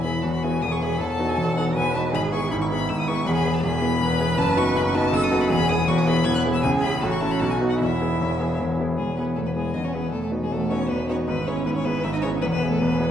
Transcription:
Already playing: E1 E2 E4
0.04 B3 E4 G#4 B5
0.22 E1 E2 F#4 A5
0.34 B5
0.43 B3 E4 G#4 G#5
0.62 E1 E2 G#4 D#6
0.72 C#6
0.81 B3 E4 G#4 B5
0.98 E1 E2 A4 A5
1.10 A5
1.18 B3 D#4 F#4
1.29 G#5
1.38 E1 E2 A5
1.57 B3 D#4 F#4 F#5
1.75 E1 E2 B4 G#5
1.94 B3 D#4 F#4 A5
2.13 G#1 G#2 G#4 B5
2.32 B3 E4 G#4 C#6
2.50 G#1 G#2 E4 B5
2.61 C#6
2.70 B3 E4 G#4 B5
2.89 G#1 G#2 E6
3.00 D#6
3.07 B3 E4 G#4 C#6
3.26 E1 E2 G#4 B5
3.36 B5
3.45 B3 E4 G#4
3.54 A5
3.63 E1 E2 G#4 B5
3.82 B3 E4 G#4
4.00 E1 E2 B4
4.20 B3 E4 G#4
4.38 F#1 F#2 A5
4.56 B3 D#4 F#4 C#6
4.75 F#1 F#2 B5
4.86 C#6
4.94 B3 D#4 F#4 A5
5.13 F#1 F#2 A4 E6
5.23 D#6
5.31 B3 D#4 F#4
5.41 B5
5.50 E1 E2 G#4 B5
5.69 B3 E4 G#4 D#6
5.88 E1 E2 F#4 C#6
5.98 D#6
6.06 B3 E4 G#4 B5
6.24 E1 E2 E4 G#6
6.35 F#6
6.45 B3 E4 G#4
6.53 E6
6.62 C#2 C#3 G#4 G#5
6.82 C#4 E4 G#4 B5
7.01 A1 A2 F#4 A5
7.12 C#6
7.20 C#4 E4 A4 A5
7.31 B5
7.40 B1 B2 A5
7.50 G#5
7.60 B3 D#4 F#4
7.69 F#5
7.79 E1 E2 E4 E5
8.01 B3 E4 G#4
8.21 E1 E2
8.40 B3 E4 G#4
8.59 E1 E2
8.80 B3 E4 G#4
8.97 E1 E2 G#3 G#4
9.17 B3 E4 G#4 B4
9.36 E1 E2 A3 A4
9.46 B3 B4
9.55 G#3 B3 E4 G#4
9.74 E1 E2 D#4 D#5
9.84 C#4 C#5
9.93 B3 E4 G#4 B4
10.12 E1 E2 A3 A4
10.23 A3 A4
10.31 B3 D#4 F#4
10.42 G#3 G#4
10.51 E1 E2 A3 A4
10.70 B3 C#4 D#4 F#4 C#5
10.89 E1 E2 B3 B4
11.08 B3 C#4 D#4 F#4 C#5
11.27 G#1 G#2 B3 B4
11.46 B3 C#4 E4 G#4 C#5
11.66 G#1 G#2 B3 B4
11.75 C#4 C#5
11.85 B3 E4 G#4 B4
12.03 G#1 G#2 E4 E5
12.13 D#4 D#5
12.22 B3 C#4 E4 G#4 C#5
12.42 E1 E2 B3 B4
12.52 B3 B4
12.62 B3 E4 G#4
12.70 A3 A4
12.79 E1 E2 B3 B4
12.99 B3 E4 G#4

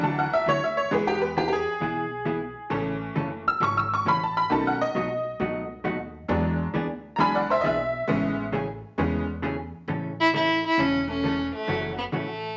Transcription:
Already playing: E3 F#3 D4
0.01 C#2 D3 F#3 A3 E4 F#4 A5
0.19 F#5
0.33 E5
0.46 D2 D3 F#3 A3 E4 F#4 C#5
0.64 E5
0.77 C#5
0.91 E2 E3 G#3 B3 E4 G#4 B4
1.07 G4
1.22 B4
1.37 E3 B3 E4 G4 G#4
1.48 G4
1.53 G#4
1.80 B1 E3 B3 E4 G#4
2.25 E3 B3 E4 G#4
2.70 A1 C#3 E3 A3 C#4 A4
3.16 F#1 C#3 E3 A3 C#4 A4
3.48 E6
3.60 G#1 C#3 E3 A3 C#4 A4 C#6
3.77 E6
3.94 C#6
4.05 A1 C#3 E3 A3 C#4 A4 B5
4.24 A5
4.37 B5
4.50 B1 B2 D#3 F#3 A3 C#4 D#4 F#4 A5
4.67 F#5
4.81 D#5
4.95 B1 B2 F#3 A3 D#4 F#4
5.40 C#2 B2 F#3 A3 D#4 F#4
5.84 D#2 B2 F#3 A3 D#4 F#4
6.29 E2 E3 F#3 G#3 B3 D4 G#4
6.74 D2 E3 B3 D4 G#4
7.16 C#2 E3 F#3 G#3 B3 D4 G#4 G#5 A#5
7.20 B5
7.35 D5 F#5
7.50 C5 E5
7.61 B1 E3 B3 D4 G#4 D#5
7.66 E5
8.08 A1 C#3 E3 G#3 A3 B3 C#4 G#4
8.52 C#3 E3 A3 C#4 G#4
8.98 E2 C#3 E3 G#3 A3 B3 C#4 G#4
9.42 C#3 E3 A3 C#4 G#4
9.88 A1 C#3 E3 A3 C#4 A4
10.20 E4
10.33 C#3 E3 A3 C#4 E4 A4
10.66 E4
10.77 E1 C#3 E3 A3 C#4 A4
11.07 E3 A3 C#4 E4 A4
11.24 C#3 E3 A3 C#4 A4
11.54 A3
11.68 F#1 C#3 E3 F#3 A3 C#4 E4 F#4
11.98 B3
12.12 A1 C#3 E3 A3 C#4 F#4

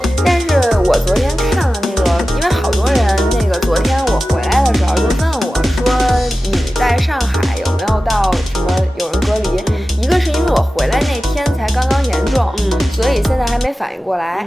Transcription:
Already playing: C5
0.04 C2, open hi-hat, high bongo
0.18 F2 D#4 G4 G#4 A#4, closed hi-hat, cabasa
0.26 kick, snare, cabasa
0.40 closed hi-hat, cabasa
0.49 F2 D#4 G4 G#4 A#4, cross-stick, open hi-hat
0.63 A#4, closed hi-hat, cabasa
0.71 F1 D#4 G4 G#4 A#4, kick, cabasa
0.85 closed hi-hat, cabasa
0.94 F1, cross-stick, open hi-hat
1.07 G#4, closed hi-hat, cabasa
1.16 kick, snare, cabasa
1.30 closed hi-hat, cabasa
1.38 D#4 G4 G#4 A#4, open hi-hat
1.52 F2, snare, closed hi-hat, high bongo, cabasa
1.61 kick, cabasa
1.75 closed hi-hat, cabasa
1.83 open hi-hat, high bongo
1.97 C2 D#4 G4 G#4 A#4, cross-stick, closed hi-hat, cabasa
2.06 kick, snare, cabasa
2.19 closed hi-hat, high bongo, cabasa
2.28 D#1 D#4 G4 G#4 A#4, open hi-hat
2.42 closed hi-hat, cabasa
2.50 C#2 D#4 E4 F#4 G#4 B4, kick, cabasa
2.64 closed hi-hat, cabasa
2.73 C#2, cross-stick, open hi-hat
2.87 F#4, snare, closed hi-hat, cabasa
2.95 kick, snare, cabasa
3.09 closed hi-hat, cabasa
3.18 D#4 E4 F#4 A#4, open hi-hat
3.31 G#1, closed hi-hat, cabasa
3.40 kick, cabasa
3.53 G#4, closed hi-hat, cabasa
3.62 G#1, open hi-hat, high bongo
3.76 G#1 D#4 E4 F#4 B4, closed hi-hat, cabasa
3.85 kick, snare, cabasa
3.98 closed hi-hat, cabasa
4.07 G#1 D#4 E4 F#4 B4, cross-stick, open hi-hat
4.21 F#4, closed hi-hat, cabasa
4.30 C#2 D#4 E4 F#4 B4, kick, cabasa
4.43 closed hi-hat, cabasa
4.52 C#2, cross-stick, open hi-hat
4.65 D#4, closed hi-hat, cabasa
4.74 kick, snare, cabasa
4.88 closed hi-hat, cabasa
4.96 C#4 D#4 E4 F#4 A#4, open hi-hat
5.10 G#1, snare, closed hi-hat, high bongo, cabasa
5.19 kick, cabasa
5.33 closed hi-hat, cabasa
5.42 open hi-hat, high bongo
5.55 G#1 D#4 E4 F#4 B4, cross-stick, closed hi-hat, cabasa
5.64 kick, snare, cabasa
5.78 closed hi-hat, high bongo, cabasa
5.86 G#1 D#4 E4 F#4 B4, snare, open hi-hat
6.00 snare, closed hi-hat, cabasa
6.09 F1 D#4 G4 G#4 A#4, kick, closed hi-hat, crash
6.31 F1, open hi-hat
6.45 closed hi-hat
6.53 kick, snare
6.67 closed hi-hat
6.76 D#4 G4 G#4 A#4, cross-stick, open hi-hat
6.89 F2, cross-stick, closed hi-hat
6.98 kick, closed hi-hat
7.21 C2, open hi-hat
7.34 F2 D#4 G4 G#4 A#4, cross-stick, closed hi-hat
7.43 kick, snare
7.57 closed hi-hat
7.65 F2 D#4 G4 G#4 A#4, open hi-hat
7.79 closed hi-hat
7.88 F1 D#4 G4 G#4 A#4, kick, closed hi-hat
8.10 F1, open hi-hat
8.24 closed hi-hat
8.32 kick, snare
8.46 closed hi-hat
8.55 D#4 G4 G#4 A#4, open hi-hat
8.68 F2, cross-stick, snare, closed hi-hat
8.77 kick, closed hi-hat
9.00 open hi-hat
9.13 C2 D#4 G4 G#4 A#4, closed hi-hat
9.22 kick, snare
9.36 closed hi-hat
9.44 D#1 D#4 G4 G#4 A#4, open hi-hat
9.58 closed hi-hat
9.67 C#2 D#4 E4 F#4 B4, kick, closed hi-hat
9.89 C#2, open hi-hat
10.03 closed hi-hat
10.12 kick, snare
10.25 closed hi-hat
10.34 D#4 E4 F#4 A#4, cross-stick, open hi-hat
10.48 G#1, cross-stick, closed hi-hat
10.56 kick, closed hi-hat
10.79 G#1, open hi-hat
10.92 G#1 D#4 E4 F#4 B4, cross-stick, closed hi-hat
11.01 kick, snare
11.15 closed hi-hat
11.24 G#1 D#4 E4 F#4 B4, open hi-hat
11.37 closed hi-hat
11.46 C#2 D#4 E4 F#4 B4, kick, closed hi-hat
11.68 C#2, open hi-hat
11.82 closed hi-hat
11.91 kick, snare
12.04 closed hi-hat
12.13 D#4 E4 F#4 A#4, open hi-hat
12.27 G#1, cross-stick, snare, closed hi-hat
12.35 kick, closed hi-hat
12.58 B1, open hi-hat
12.71 D#4 E4 F#4 B4, closed hi-hat
12.80 kick, snare
12.94 closed hi-hat
13.03 D#4 E4 F#4 B4, open hi-hat
13.16 G#1, closed hi-hat
13.25 F1 D#4 G4 G#4 A#4, kick, closed hi-hat
13.47 F1, open hi-hat
13.61 closed hi-hat

